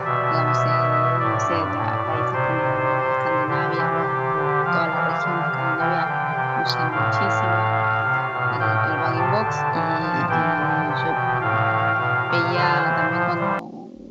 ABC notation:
X:1
M:4/4
L:1/16
Q:1/4=53
K:C
V:1 name="Pipe organ"
e4 d4 c4 G4 | f4 g4 f6 g2 | a4 g4 f4 c4 |]
V:2 name="Pipe organ" clef=bass
B,,4 A,, G,, A,, B,, C,4 D, E, C, D, | F, E, D, C, E, D, C, B,, A,,4 C, B,, A,, B,, | C, D, E, F, E, D, C, B,, A,,2 B,, C, D, E, F, G, |]